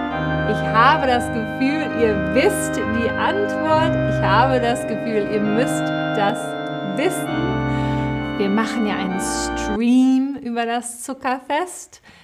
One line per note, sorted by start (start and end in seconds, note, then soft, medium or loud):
0.10 0.99 D#2 medium
0.10 0.99 D#3 medium
0.10 3.63 C4 medium
0.10 3.63 D#4 soft
0.10 1.86 G5 loud
1.01 1.88 G#2 medium
1.90 2.77 D#2 medium
1.90 2.77 D#5 loud
2.79 3.64 G#2 medium
2.79 3.64 C5 loud
3.66 4.52 C2 medium
3.66 4.52 C3 medium
3.66 7.22 C4 medium
3.66 7.22 D#4 medium
3.66 5.40 D#5 loud
4.55 5.42 D3 medium
5.44 6.32 D#3 medium
5.44 7.22 F5 loud
6.36 7.24 D3 medium
7.26 8.15 C2 medium
7.26 8.15 C3 medium
7.26 9.06 A3 medium
7.26 9.06 D4 medium
7.26 9.06 F#5 loud
8.18 9.07 C4 medium
9.09 9.77 A#1 medium
9.09 9.77 A#2 medium
9.09 9.77 A#3 soft
9.09 9.77 D4 soft
9.09 9.77 G5 loud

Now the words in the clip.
ich habe das Gefühl, ihr wisst die Antwort. Ich habe das Gefühl, ihr müsst das wissen. Wir machen ja einen Stream über das Zuckerfest.